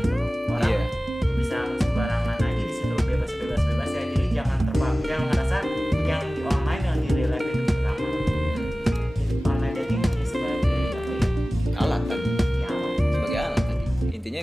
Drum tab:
CC |----------------|----------------|x---------------|----------------|
HH |xxxxx-xxx-xxxxox|x-xxxxxxxxxxxxox|xxxxx-xxx-xxxxox|xxxxx-xxx-xxxxox|
CP |----x-------x---|----x-----------|----x-------x---|----x-------x---|
SD |----o-------o---|----o-----------|----o-------o---|----o-------o---|
T1 |----------------|------------o---|----------------|----------------|
T2 |----------------|--------------o-|----------------|----------------|
FT |----------------|---------------o|----------------|----------------|
BD |o---o---o---o---|o---o---o---o---|o---o---o---o---|o---o---o---o---|

CC |----------------|----------------|
HH |xxxxx-xxx-xxxxox|x-xxxxxxxxxxxxox|
CP |----x-------x---|----x-------x---|
SD |----o-------o---|----o-------o---|
T1 |----------------|----------------|
T2 |----------------|----------------|
FT |----------------|----------------|
BD |o---o---o---o---|o---o---o---o---|